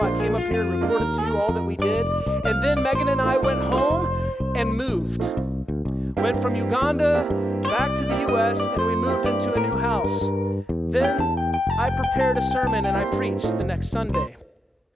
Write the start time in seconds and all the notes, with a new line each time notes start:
0.01 A#1 G#3 A#3 D4 F4 C5
0.20 G#4
0.38 F4
0.51 F2 F4
0.81 G#3 A#3 D4 F4
0.86 A#4
1.00 D#2
1.18 A#4
1.49 F2
1.79 G2 D5
1.96 F1
2.26 C2
2.44 C2 F5
2.77 D5
2.93 A1 C5
3.24 A3 C4 D#4 F4
3.43 C2 D5
3.73 A3 C4 D#4 F4
3.78 C5
3.90 F1
4.40 C2
4.88 A#1
5.20 A3 C4 D#4 F4
5.37 C2
5.68 D2
5.85 C2
6.17 G2 A#3 C4 E4 G4
6.34 G2
6.82 E2
7.13 A#3 C4 E4 G4
7.30 G2
7.65 D5
7.79 C2
8.10 A#3 C4 E4 G4
8.28 G2 D#5
8.60 D5
8.76 F2 C5
9.06 A#3 C4 E4 G4
9.24 G2 D5
9.55 A2 A#4
9.72 C2
10.04 G2
10.21 G2
10.69 E2
11.00 A#3 C4 E4 G4
11.05 G5
11.18 E2 A5
11.37 G5
11.54 G5
11.67 F1 A5
11.87 G5
12.04 G5
12.16 C2
12.21 A5
12.35 G5
12.51 G5
12.63 C2
12.67 A5
12.84 G5
12.94 A#3 C4 E4 G4
13.00 C5
13.13 G2
13.43 A2 A3 C4 D#4 F4
13.60 F1
13.92 C2
14.09 C2
14.14 C5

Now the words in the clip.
I came up here and reported to you all that we did. And then Megan and I went home and moved. Went from Uganda back to the US and we moved into a new house. Then I prepared a sermon and I preached the next Sunday.